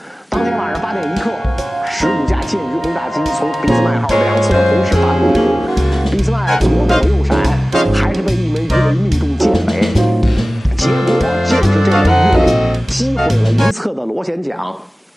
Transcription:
0.33 F#2 F3 F#3 G#3 A#4 F5 F#5 G#5, kick, ride
0.75 kick, hi-hat pedal, ride
1.03 ride
1.16 kick, snare, ride
1.38 C#6
1.44 C5, kick
1.58 C#5 C6, kick, hi-hat pedal, ride
1.72 F5
1.80 A#5
1.86 F#5, ride
2.00 F2 F3 A#3 D#4 C5 D#5 F5 A#5, kick, ride
2.28 kick
2.42 kick, hi-hat pedal, ride
2.84 kick, ride
3.11 D#5 F5 G#5 C6
3.25 F5 D#6, kick, hi-hat pedal, ride
3.39 F5 G#5
3.54 G#5 A#5, ride
3.67 A#2 F3 A#3 C4 C#4 G#4 C5 C#5 G#5 A#5, kick, ride
4.09 G#2 G#3 F4 C5 C#5, kick, hi-hat pedal, ride
4.37 ride
4.51 F#2 G#3 C#4 F4 C5, kick, ride
4.92 F2 F3 C4 C#4 G#4, kick, hi-hat pedal, ride
5.22 F#3 A#3 C#4 D#4 F4
5.34 D#2 F3 A#3 C#4 G#4, kick, ride
5.63 C#3 A#3 F4 F#4, muted upright bass stroke
5.76 C#2, kick, hi-hat pedal, ride
5.91 snare
6.05 snare
6.18 C2, kick, ride
6.47 A#4 C5 F#5 G#5
6.60 A#1 F#3 A#3 C4 D#4 G#4, kick, hi-hat pedal, ride
6.89 C5 C#5 D#5 F5, ride
7.02 C#2, kick, ride
7.30 F3 C4 C#4 D#4 G#4, snare
7.44 C2, kick, hi-hat pedal, ride
7.72 F3 C4 C#4 D#4 G#4 C5 C#5 D#5 F5, muted upright bass stroke, ride
7.86 G#1, kick
8.14 muted upright bass stroke, ride
8.27 A#1, kick, hi-hat pedal, ride
8.56 ride
8.69 C2 A#4 C5 D5 D#5, kick, ride
9.11 D#2, kick, hi-hat pedal, ride
9.40 F#3 C4 D#4 F4 A4, ride
9.53 F2, snare
9.67 snare
9.81 snare
9.95 A2 F#3 C4 D#4 F4 C5, snare, hi-hat pedal
10.23 kick, crash
10.37 A#2, kick, snare
10.65 muted upright bass stroke, kick
10.79 C3 C4 F4 A4 D5, kick, hi-hat pedal, ride
11.07 A#3 C4 D4 F4 A4, snare, ride
11.21 F2 A3 D4 F4 C5, kick, ride
11.49 A4 A#4 C5 D5, snare
11.60 G2 G4, kick, hi-hat pedal, ride
11.65 F3 C4 D4 A4
11.91 F#4 A4 D#5 F5, ride
12.05 F2 D#4 A4 C5 F#5, kick, ride
12.32 F#3 C4 D#4 F4 F#4 A4 D#5, kick, crash
12.46 A#1, hi-hat pedal
12.74 ride
12.88 C2, kick, ride
13.16 F#4 A4 D#5 F5
13.30 A1, kick, hi-hat pedal, ride
13.44 snare
13.58 A#4 C5 C#5 G#5, snare, ride

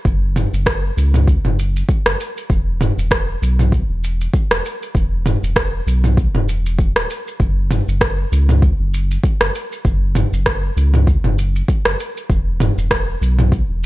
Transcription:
0.05 F#1, kick, shaker
0.36 mid tom, shaker
0.53 F#1, shaker
0.66 kick, cross-stick, shaker
0.97 C#2, shaker
1.14 mid tom, shaker
1.28 kick, shaker
1.45 F#1, mid tom
1.59 shaker
1.76 shaker
1.89 kick, shaker
2.06 F#1, cross-stick
2.20 shaker
2.38 shaker
2.50 E1, kick, shaker
2.81 mid tom, shaker
2.98 E1, shaker
3.11 kick, cross-stick, shaker
3.42 B1, shaker
3.59 mid tom, shaker
3.72 kick, shaker
3.90 E1
4.04 shaker
4.21 shaker
4.34 kick, shaker
4.51 E1, cross-stick
4.66 shaker
4.83 shaker
4.95 E1, kick, shaker
5.26 mid tom, shaker
5.43 E1, shaker
5.56 kick, cross-stick, shaker
5.87 B1, shaker
6.04 mid tom, shaker
6.17 kick, shaker
6.35 E1, mid tom
6.49 shaker
6.66 shaker
6.79 kick, shaker
6.96 D1, cross-stick
7.10 shaker
7.28 shaker
7.40 F#1, kick, shaker
7.71 mid tom, shaker
7.88 F#1, shaker
8.01 kick, cross-stick, shaker
8.32 C#2, shaker
8.49 mid tom, shaker
8.62 kick, shaker
8.80 F#1
8.94 shaker
9.11 shaker
9.24 kick, shaker
9.41 F#1, cross-stick
9.55 shaker
9.72 shaker
9.85 F#1, kick, shaker
10.15 mid tom, shaker
10.33 F#1, shaker
10.46 kick, cross-stick, shaker
10.77 C#2, shaker
10.94 mid tom, shaker
11.07 kick, shaker
11.24 F#1, mid tom
11.39 shaker
11.56 shaker
11.68 kick, shaker
11.85 F#1, cross-stick
12.00 shaker
12.17 shaker
12.30 E1, kick, shaker
12.60 mid tom, shaker
12.77 E1, shaker
12.91 kick, cross-stick, shaker
13.21 B1, shaker
13.39 mid tom, shaker
13.52 kick, shaker
13.70 E1

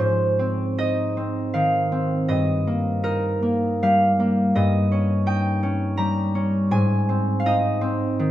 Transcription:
0.00 G#2 C5
0.39 C4
0.78 D#4 D#5
1.17 C4
1.54 D#3 F5
1.92 C4
2.28 G2 D#5
2.67 A#3
3.03 D#4 A#4
3.42 A#3
3.83 G3 F5
4.20 A#3
4.55 G2 D#5
4.92 C#4
5.26 D#4 G5
5.63 C#4
5.97 G3 A#5
6.35 C#4
6.71 G#2 G#5
7.09 C4
7.40 F5
7.46 D#4 D#5
7.81 C4
8.19 D#3

